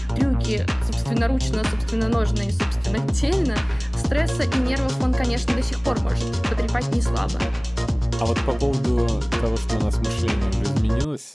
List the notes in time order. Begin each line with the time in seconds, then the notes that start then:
Already playing: A#1
0.09 A#2, cross-stick, closed hi-hat
0.20 A#1 A#2, kick, closed hi-hat
0.33 A#2
0.44 cross-stick, open hi-hat
0.51 closed hi-hat
0.57 F2 A#3, closed hi-hat
0.68 G#3, kick, clap, closed hi-hat
0.81 A#1, cross-stick
0.92 A#1 A#2, open hi-hat
1.05 C#3, closed hi-hat
1.16 A#3, kick, cross-stick, closed hi-hat
1.29 A#2
1.40 A#1 C3, open hi-hat
1.53 A#3, cross-stick, closed hi-hat
1.64 G#3, kick, clap, closed hi-hat
1.77 A#1
1.88 cross-stick, open hi-hat
2.01 A#2, closed hi-hat
2.12 A#1 A#2, kick, closed hi-hat
2.25 A#2, cross-stick
2.36 open hi-hat
2.43 closed hi-hat
2.49 F2 A#3, closed hi-hat
2.60 G#3, kick, cross-stick, clap, closed hi-hat
2.73 A#1
2.84 A#1 A#2, open hi-hat
2.97 C#3, cross-stick, closed hi-hat
3.08 A#3, kick, closed hi-hat
3.21 A#2
3.32 A#1 C3, cross-stick, open hi-hat
3.45 A#3, closed hi-hat
3.56 G#3, kick, clap, closed hi-hat
3.69 A#1, cross-stick, clap
3.80 open hi-hat
3.93 A#2, closed hi-hat
4.04 A#1 A#2, kick, closed hi-hat, shekere
4.17 A#2, cross-stick, shekere
4.28 A#3 F4 C#5, open hi-hat
4.35 closed hi-hat
4.41 F2 A#3, closed hi-hat, shekere
4.52 G#3, kick, cross-stick, clap, closed hi-hat, shekere
4.65 A#1 A#3 F4 D#5, shekere
4.76 A#1 A#2, open hi-hat
4.89 C#3, cross-stick, closed hi-hat, shekere
5.00 A#3, kick, closed hi-hat, shekere
5.13 A#2 A#3 F4 C#5, shekere
5.24 A#1 C#3, cross-stick, open hi-hat
5.37 A#3, closed hi-hat, shekere
5.48 G#3 A#3 F4 C#5, kick, clap, closed hi-hat, shekere
5.61 A#1, cross-stick, shekere
5.72 open hi-hat
5.85 A#2 A#3 F4 D#5, closed hi-hat, shekere
5.96 A#1 A#2, kick, cross-stick, closed hi-hat, shekere
6.09 A#2, shekere
6.20 A#3 F4 C#5, open hi-hat
6.27 closed hi-hat
6.33 F2 A#3, cross-stick, closed hi-hat, shekere
6.44 G#3, kick, clap, closed hi-hat, shekere
6.57 A#1 A#3 F4 D#5, shekere
6.68 A#1 A#2, cross-stick, open hi-hat
6.81 C#3, closed hi-hat, shekere
6.92 A#3, kick, closed hi-hat, shekere
7.05 A#2 A#3 F4 C#5, cross-stick, shekere
7.16 A#1 C#3, open hi-hat
7.29 A#3, closed hi-hat, shekere
7.40 G#3 A#3 F4 C#5, kick, cross-stick, clap, closed hi-hat, shekere
7.53 A#1, clap, shekere
7.64 open hi-hat
7.77 A#2 A#3 F4 D#5, cross-stick, closed hi-hat, shekere
7.88 A#1 A#2, kick, closed hi-hat, shekere
8.01 A#2, shekere
8.12 A#3 F4 C#5, cross-stick, open hi-hat
8.19 closed hi-hat
8.25 F2 A#3, closed hi-hat, shekere
8.36 G#3, kick, clap, closed hi-hat, shekere
8.49 A#1 A#3 F4 D#5, cross-stick, shekere
8.60 A#1 A#2, open hi-hat
8.73 C#3, closed hi-hat, shekere
8.84 A#3, kick, cross-stick, closed hi-hat, shekere
8.97 A#2 A#3 F4 C#5, shekere
9.08 A#1 C#3, open hi-hat
9.21 A#3, cross-stick, closed hi-hat, shekere
9.32 G#3 A#3 F4 C#5, kick, clap, closed hi-hat, shekere
9.45 A#1, shekere
9.56 cross-stick, open hi-hat
9.69 A#2 A#3 F4 D#5, closed hi-hat, shekere
9.80 A#1 A#2, kick, closed hi-hat, shekere
9.93 A#2, cross-stick, shekere
10.04 A#3 F4 C#5, open hi-hat
10.11 closed hi-hat
10.17 F2 A#3, closed hi-hat, shekere
10.28 G#3, kick, cross-stick, clap, closed hi-hat, shekere
10.41 A#1 A#3 F4 D#5, shekere
10.52 A#1 A#2, open hi-hat
10.65 C#3, cross-stick, closed hi-hat, shekere
10.76 A#3, kick, closed hi-hat, shekere
10.89 A#2 A#3 F4 C#5, shekere
11.00 A#1 A#2, cross-stick, open hi-hat